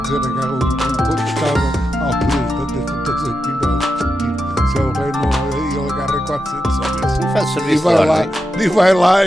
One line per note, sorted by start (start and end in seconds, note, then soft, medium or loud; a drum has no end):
0.00 0.29 A1 loud
0.00 0.05 C3 medium
0.00 0.23 E3 medium
0.00 0.42 A3 loud
0.00 0.61 C4 loud
0.00 1.52 C4 medium
0.00 1.52 A4 medium
0.00 0.24 C5 medium
0.00 1.52 E5 medium
0.00 0.47 G5 medium
0.00 0.55 A5 medium
0.00 0.78 C6 medium
0.04 0.99 C3 medium
0.04 0.58 D6 loud
0.04 0.60 D6 loud
0.04 closed hi-hat medium
0.23 1.18 E3 medium
0.23 closed hi-hat medium
0.42 1.17 A3 medium
0.42 0.79 E6 medium
0.42 closed hi-hat medium
0.61 0.97 A1 loud
0.61 0.97 C4 loud
0.61 0.97 C6 medium
0.61 1.83 D6 medium
0.61 kick loud
0.61 closed hi-hat medium
0.70 closed hi-hat medium
0.80 1.55 C5 medium
0.80 1.99 E6 medium
0.80 clap loud
0.80 closed hi-hat medium
0.85 closed hi-hat medium
0.89 closed hi-hat medium
0.94 closed hi-hat medium
0.99 1.53 A2 loud
0.99 1.55 C4 medium
0.99 2.54 G5 medium
0.99 1.17 E6 medium
0.99 kick medium
0.99 closed hi-hat soft
1.05 closed hi-hat medium
1.11 closed hi-hat medium
1.18 1.56 A3 loud
1.18 1.61 A5 medium
1.18 snare medium
1.18 closed hi-hat medium
1.27 snare medium
1.36 1.55 E3 medium
1.36 2.67 C6 medium
1.36 snare loud
1.36 closed hi-hat medium
1.46 snare loud
1.55 1.73 A#1 loud
1.55 2.50 D3 medium
1.55 4.54 D4 medium
1.55 4.54 A#4 medium
1.55 4.54 F5 medium
1.55 2.18 A#5 loud
1.55 2.09 F6 loud
1.55 kick loud
1.55 crash medium
1.74 2.20 A#1 loud
1.74 2.69 F3 medium
1.74 kick medium
1.74 closed hi-hat medium
1.93 2.67 A#3 medium
1.93 3.50 F5 medium
1.93 closed hi-hat medium
2.12 2.49 D4 loud
2.12 2.56 A5 medium
2.12 2.47 E6 medium
2.12 closed hi-hat medium
2.21 3.31 A#1 loud
2.21 kick loud
2.31 3.25 D5 medium
2.31 clap loud
2.31 closed hi-hat medium
2.50 3.44 D4 medium
2.50 3.90 A#5 medium
2.50 2.85 D6 medium
2.50 closed hi-hat medium
2.68 3.43 A#3 loud
2.68 closed hi-hat medium
2.87 3.25 F3 medium
2.87 3.06 D6 medium
2.87 3.05 F6 medium
2.87 closed hi-hat medium
3.06 4.01 D3 medium
3.06 3.63 D6 loud
3.06 3.59 E6 loud
3.06 closed hi-hat medium
3.25 4.20 F3 medium
3.25 closed hi-hat medium
3.44 4.18 A#3 medium
3.44 3.81 E6 medium
3.44 closed hi-hat medium
3.63 3.81 A#1 loud
3.63 4.00 D4 medium
3.63 3.98 D6 medium
3.63 4.00 D6 medium
3.63 kick loud
3.63 closed hi-hat medium
3.81 4.57 D5 medium
3.81 4.96 E6 loud
3.81 clap loud
3.81 closed hi-hat medium
4.00 4.55 F2 loud
4.00 4.57 D4 medium
4.00 4.38 D6 medium
4.00 4.54 F6 medium
4.00 kick medium
4.00 closed hi-hat medium
4.19 4.57 A#3 loud
4.19 closed hi-hat medium
4.38 4.57 F3 medium
4.38 5.60 D6 medium
4.38 closed hi-hat medium
4.57 4.75 C2 loud
4.57 5.52 C3 medium
4.57 7.56 E4 medium
4.57 7.56 C5 medium
4.57 7.56 G5 medium
4.57 5.51 C6 loud
4.57 5.10 E6 loud
4.57 kick loud
4.57 closed hi-hat medium
4.76 5.03 G2 loud
4.76 5.70 E3 medium
4.76 kick loud
4.76 closed hi-hat medium
4.95 5.69 G3 medium
4.95 6.50 G5 medium
4.95 closed hi-hat medium
5.14 5.51 C4 medium
5.14 6.59 A5 medium
5.14 5.49 D6 medium
5.14 closed hi-hat medium
5.23 6.32 C2 loud
5.23 kick loud
5.33 6.27 C5 medium
5.33 clap loud
5.33 closed hi-hat medium
5.52 6.46 C4 medium
5.52 5.87 C6 medium
5.52 6.82 C6 medium
5.52 closed hi-hat medium
5.71 6.44 G3 loud
5.71 closed hi-hat medium
5.89 6.25 E3 medium
5.89 6.08 D6 loud
5.89 6.07 E6 medium
5.89 closed hi-hat medium
6.08 7.02 C3 medium
6.08 6.61 D6 loud
6.08 6.64 D6 loud
6.08 closed hi-hat medium
6.27 7.21 E3 medium
6.27 closed hi-hat medium
6.46 7.20 G3 medium
6.46 6.83 E6 medium
6.46 closed hi-hat medium
6.64 7.01 C2 loud
6.64 7.01 C4 loud
6.64 7.00 C6 medium
6.64 7.86 D6 medium
6.64 kick loud
6.64 closed hi-hat medium
6.74 closed hi-hat medium
6.84 7.59 C5 medium
6.84 8.03 E6 medium
6.84 clap loud
6.84 closed hi-hat medium
6.88 closed hi-hat medium
6.93 closed hi-hat medium
6.98 closed hi-hat medium
7.02 7.57 C3 loud
7.02 7.59 C4 medium
7.02 8.58 G5 medium
7.02 7.20 E6 medium
7.02 kick medium
7.02 closed hi-hat soft
7.09 closed hi-hat medium
7.15 closed hi-hat medium
7.21 7.59 G3 loud
7.21 8.66 A5 medium
7.21 closed hi-hat medium
7.40 7.59 E3 medium
7.40 8.71 C6 loud
7.40 closed hi-hat medium
7.59 8.54 D3 medium
7.59 8.15 A4 medium
7.59 closed hi-hat medium
7.59 crash loud
7.78 8.72 F3 medium
7.78 closed hi-hat medium
7.97 8.71 A3 medium
7.97 9.05 F4 medium
7.97 closed hi-hat medium
8.16 8.53 D4 loud
8.16 9.05 A4 medium
8.16 closed hi-hat medium
8.34 9.05 D5 medium
8.34 clap loud
8.34 closed hi-hat medium
8.53 9.05 D4 medium
8.53 9.05 C5 medium
8.53 closed hi-hat soft
8.63 closed hi-hat medium
8.73 9.05 A3 loud
8.73 closed hi-hat medium
8.91 9.05 F3 medium
8.91 9.05 D5 medium
8.91 closed hi-hat medium